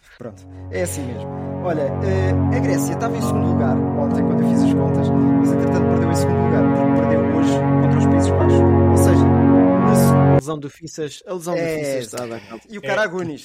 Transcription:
0.19 F#2 C#3 A#3 A#4
0.24 A#3
2.01 C#4
3.23 A#3
4.11 F3
6.14 C#5
8.40 F4

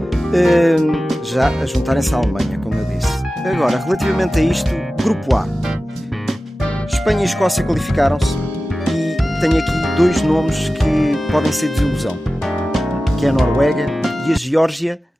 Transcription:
Already playing: D#3 F3 G#3 A#3 G4 G#4 A#4 C5 D5 F5 G5
0.02 F4
0.12 D#2 F3 G3 C4, kick, open hi-hat, muted conga
0.24 G4
0.44 G3 A#3 D#4 A#4, closed hi-hat, low conga
0.77 closed hi-hat, high conga
0.89 G4
0.93 D#3
1.09 snare, closed hi-hat, muted conga
1.27 snare
1.32 C5
1.41 D#2 G3 A#3 D#4 A#4, kick, open hi-hat, high conga, low conga
1.74 F3 G3 C4, kick, closed hi-hat
1.91 D#2
2.07 D#3, kick, closed hi-hat
2.23 kick
2.38 C#2 D#3 F3 B3, snare, closed hi-hat
2.55 high conga
2.71 A#1 D#5, open hi-hat, muted conga
3.03 C2 G3 A#3 F4 A#4 G5, kick, closed hi-hat, muted conga, low conga
3.25 G#5
3.35 D3 F3 A#3, closed hi-hat, muted conga, high conga
3.46 G5
3.53 C3
3.68 F5, snare, closed hi-hat
3.86 snare
4.00 D2 G3 A#3 F4 A#4 D#5, open hi-hat, muted conga, high conga, low conga
4.33 D3 F3 A#3 D5, kick, closed hi-hat, muted conga
4.50 C2
4.55 C5
4.66 C3, kick, snare, closed hi-hat, muted conga
4.98 G2, snare, closed hi-hat, muted conga
5.14 high conga
5.30 G#1 C3 G3 A#3, kick, open hi-hat, muted conga
5.63 D#3 G3 C4 G4, closed hi-hat, muted conga, low conga
5.95 closed hi-hat, muted conga, high conga
6.12 G#2
6.27 snare, closed hi-hat, muted conga
6.45 snare
6.60 G#1 D#3 G3 C4 G4 D5, closed hi-hat, high conga, low conga
6.93 F5, kick, snare
7.09 G#1, snare
7.14 G5
7.25 G#2, high tom, muted conga
7.36 D#5
7.56 F#1 E3 G#3 A3 B3 C#5
7.73 mid tom, high conga
7.79 C#5
7.89 F#1, floor tom, muted conga
8.06 floor tom
8.21 F1 G#3 C4 D#4 G4, kick, crash, low conga
8.37 ride
8.54 ride, muted conga, high conga
8.70 F2, ride
8.80 D5
8.86 D#5, snare, ride, muted conga, high conga
9.03 ride
9.18 G1 F5, kick, ride, high conga, low conga
9.35 snare, ride
9.51 kick, ride, muted conga
9.67 F1, ride
9.83 F2 G#3 C4 D#4 G4, snare, ride
10.00 ride
10.15 C2 D#5, snare, ride, muted conga
10.32 ride, high conga
10.48 G1, open hi-hat, ride, muted conga
10.64 ride
10.79 F1 G#3 D4 D#4 G4 D5, kick, hi-hat pedal, ride, muted conga, low conga
10.86 A3
10.96 ride
11.13 C5, ride, muted conga, high conga
11.29 F2, ride
11.44 snare, ride, high conga
11.61 snare, ride
11.77 G1, kick, ride, high conga, low conga
11.94 snare, ride
12.09 ride, muted conga
12.26 F1, ride
12.41 F2 A3 D4 D#4 G4, snare, ride, muted conga
12.58 ride
12.73 B1 A3 C#4 D#4 F#4, snare, ride, muted conga
12.90 ride, high conga
13.07 G#1, kick, open hi-hat, ride
13.23 ride
13.39 A#1 G#3 C4 D#4 F4, kick, hi-hat pedal, ride, muted conga, low conga
13.55 ride
13.71 ride, muted conga, high conga
13.87 A#2, ride
14.02 F5, snare, ride, muted conga, high conga
14.20 ride

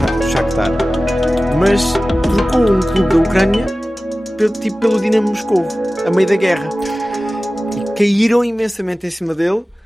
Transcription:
Already playing: E1 B3 E4 A4 C#5 G#5
0.00 kick, cabasa
0.04 E4, kick, closed hi-hat, struck metal, cabasa
0.12 cabasa
0.17 C#5, cabasa
0.22 closed hi-hat
0.36 D#4, closed hi-hat, struck metal, cabasa
0.41 D#5
0.51 closed hi-hat
0.65 E4, closed hi-hat
0.80 E4, cross-stick, closed hi-hat
0.94 D#4, closed hi-hat
1.07 B3 B4, closed hi-hat, cabasa
1.18 cabasa
1.23 D#4, closed hi-hat
1.28 closed hi-hat, cabasa
1.33 closed hi-hat
1.37 E4, closed hi-hat
1.42 closed hi-hat
1.47 closed hi-hat
1.52 closed hi-hat
1.66 D#4, closed hi-hat
1.81 closed hi-hat
1.88 closed hi-hat
1.95 E4, cross-stick, closed hi-hat
2.02 closed hi-hat
2.09 E4, kick
2.24 D#4, kick, closed hi-hat, cabasa
2.38 B3, closed hi-hat, struck metal
2.53 D#4, closed hi-hat
2.67 E4, closed hi-hat
2.82 closed hi-hat
2.96 G#3, closed hi-hat, claves
3.11 cross-stick, closed hi-hat
3.25 G#3, closed hi-hat
3.39 B4, closed hi-hat, claves
3.54 B3, closed hi-hat, claves
3.66 A3 C#5, closed hi-hat
3.83 closed hi-hat
3.97 closed hi-hat
4.09 G#5, closed hi-hat
4.17 C#4
4.26 closed hi-hat
4.40 closed hi-hat
4.48 closed hi-hat
4.55 closed hi-hat, cabasa
4.62 closed hi-hat
4.69 closed hi-hat
4.82 B4, closed hi-hat
4.87 closed hi-hat
4.91 closed hi-hat
4.94 closed hi-hat
4.98 closed hi-hat, cabasa
5.02 B4
5.12 closed hi-hat
5.27 closed hi-hat
5.41 closed hi-hat
5.56 closed hi-hat
5.70 closed hi-hat, cabasa
5.84 closed hi-hat
5.88 closed hi-hat
5.92 closed hi-hat
5.95 A4, closed hi-hat
5.99 closed hi-hat
6.13 closed hi-hat
6.28 closed hi-hat
6.49 closed hi-hat
6.57 closed hi-hat
6.71 closed hi-hat
6.85 closed hi-hat, cabasa
7.00 closed hi-hat
7.13 G#4, closed hi-hat
7.29 closed hi-hat
7.43 closed hi-hat
7.58 closed hi-hat
7.72 closed hi-hat
7.86 closed hi-hat

